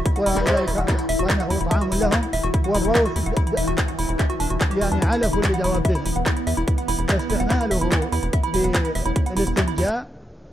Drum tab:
HH |xxoxxxoxxxoxxxox|xxoxxxoxxxoxxxox|xxoxxxoxxxoxxxox|xxoxxxoxxxoxxxox|
CP |----x---x---x---|----x-------x---|----x---x---x---|----x-------x---|
BD |o---o---o---o---|o---o---o---o---|o---o---o---o---|o---o---o---o---|

HH |xxoxxxoxxxoxxxox|xxoxxxoxxxoxxxox|
CP |----x---x---x---|----x-------x---|
BD |o---o---o---o---|o---o---o---o---|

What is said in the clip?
وذلك وأنه طعام لهم. والروث يعني علف لدوابهم فاستعماله بالاستنجاء